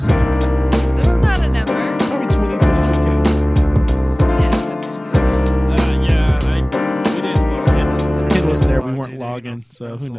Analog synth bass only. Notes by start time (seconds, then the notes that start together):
0.09 C2
1.04 A#1
1.36 C2
2.62 D2
3.56 D2
3.88 C2
5.15 C2
6.09 A#1
6.41 C2
7.67 D2
8.62 D2